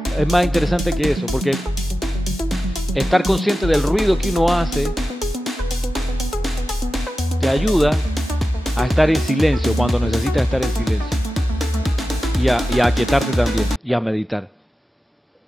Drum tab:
HH |x-oxx-oxx-oxx-ox|x-oxx-oxx-oxx-ox|x-oxx-oxx-oxx-ox|x-oxxxoxx-oxx-ox|
SD |o---o---o---o---|o---o---o---o---|o---o---o---o---|o---o---o---o---|
BD |----------------|----------------|----------------|----------------|

HH |x-oxx-oxx-oxx-ox|x-oxx-oxx-oxx-ox|x-oxx-oxx-oxx-ox|
SD |o-o-o-o-o-o-o-o-|o-o-o-o-o-o-o-o-|oooooooooooooooo|
BD |o---o---o---o---|o---o---o-o-o---|o---o---o---o---|